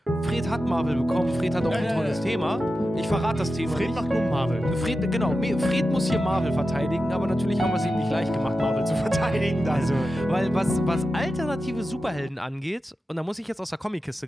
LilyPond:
<<
  \new Staff \with { instrumentName = "Grand piano" } { \time 3/4 \key e \major \tempo 4 = 119 gis'2 cis''4 | b'2 a'4 | gis'2 cis''4 | b'2 cis''4 |
e''2. | fis''2 e''8 r8 | cis''2 b'4 | fis'2~ fis'8 r8 | }
  \new Staff \with { instrumentName = "Grand piano" } { \clef bass \time 3/4 \key e \major \tuplet 3/2 { e,8 b,8 e8 b8 e'8 b8 e8 b,8 e8 } | \tuplet 3/2 { a,8 a8 e8 cis'8 fis'8 cis'8 e8 a8 e8 } | \tuplet 3/2 { e,8 b,8 e8 b8 e'8 b8 e8 b,8 e8 } | \tuplet 3/2 { dis,8 dis8 fis8 b8 cis'8 b8 fis8 dis8 fis8 } |
\tuplet 3/2 { e,8 b,8 gis8 b8 e'8 b8 gis8 b,8 gis8 } | \tuplet 3/2 { a,8 e8 a8 cis'8 e'8 cis'8 a8 e8 a8 } | \tuplet 3/2 { e,8 b,8 gis8 b8 e'8 b8 gis8 b,8 gis8 } | <dis, fis b cis'>2. | }
>>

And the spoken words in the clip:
Fred hat Marvel bekommen, Fred hat auch ein Äh, äh, tolles Thema. Ich verrate das Thema Fred nicht. macht nur Marvel. Fred, genau, Me- Fred muss hier Marvel verteidigen, aber natürlich haben wir es ihm nicht leicht gemacht, Marvel zu verteidigen. Dann. Also- Weil was, was alternative Superhelden angeht, und da muss ich jetzt aus der Comic-Kiste